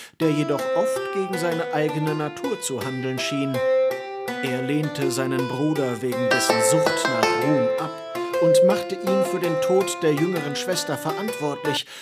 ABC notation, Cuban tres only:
X:1
M:4/4
L:1/8
Q:1/4=163
K:C
V:1 name="Cuban tres"
z E2 C2 G2 B, | B,2 D F2 B2 G- | G E2 C2 G2 B, | B,2 D F2 B2 G |
z C E C2 E2 F | C2 E2 F c2 F- | F C F C2 F2 G | B,2 D2 G B2 D |]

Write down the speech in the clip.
der jedoch oft gegen seine eigene Natur zu handeln schien, er lehnte seinen Bruder wegen dessen Sucht nach Ruhm ab und machte ihn für den Tod der jüngeren Schwester verantwortlich,